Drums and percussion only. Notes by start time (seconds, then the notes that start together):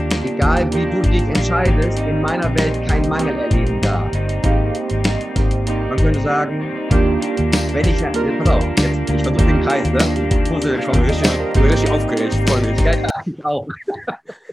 0.11 snare, closed hi-hat
0.27 closed hi-hat
0.42 kick, closed hi-hat
0.57 closed hi-hat
0.72 closed hi-hat
1.04 kick, closed hi-hat
1.19 closed hi-hat
1.35 snare, closed hi-hat
1.65 kick, closed hi-hat
1.82 closed hi-hat
1.97 closed hi-hat
2.28 closed hi-hat
2.42 closed hi-hat
2.58 snare, closed hi-hat
2.74 closed hi-hat
2.89 kick, snare, closed hi-hat
3.04 closed hi-hat
3.19 closed hi-hat
3.51 kick, closed hi-hat
3.67 closed hi-hat
3.83 snare, closed hi-hat
4.13 closed hi-hat
4.29 closed hi-hat
4.44 kick, closed hi-hat
4.75 closed hi-hat
4.90 closed hi-hat
5.04 snare, closed hi-hat
5.21 closed hi-hat
5.36 kick, snare, closed hi-hat
5.51 closed hi-hat
5.67 closed hi-hat
5.98 kick, closed hi-hat
6.14 closed hi-hat
6.91 kick, closed hi-hat
7.22 closed hi-hat
7.37 closed hi-hat
7.52 snare, closed hi-hat, tambourine
7.69 closed hi-hat
7.84 kick, snare, closed hi-hat
7.99 closed hi-hat
8.14 closed hi-hat
8.46 kick, closed hi-hat
8.61 closed hi-hat
8.77 snare, closed hi-hat, tambourine
9.07 closed hi-hat
9.24 closed hi-hat
9.39 kick, closed hi-hat
9.70 closed hi-hat
9.85 closed hi-hat
9.99 snare, closed hi-hat, tambourine
10.16 closed hi-hat
10.31 kick, closed hi-hat
10.46 closed hi-hat
10.62 closed hi-hat
10.93 kick, closed hi-hat
11.09 closed hi-hat
11.24 snare, closed hi-hat, tambourine
11.54 kick, closed hi-hat
11.72 closed hi-hat
11.86 closed hi-hat
12.17 closed hi-hat
12.32 closed hi-hat
12.47 snare, closed hi-hat, tambourine
12.64 closed hi-hat
12.78 kick, snare, closed hi-hat
12.93 closed hi-hat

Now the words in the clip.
egal wie du dich entscheidest, in meiner Welt kein Mangel erleben da. Man könnte sagen, wenn ich, jetzt, pass auf, jetzt, ich versuche den Kreis, ne? das ist Puzzle. Ich bin richtig, bin richtig aufgeregt, freue mich. Ja, ja, ich auch.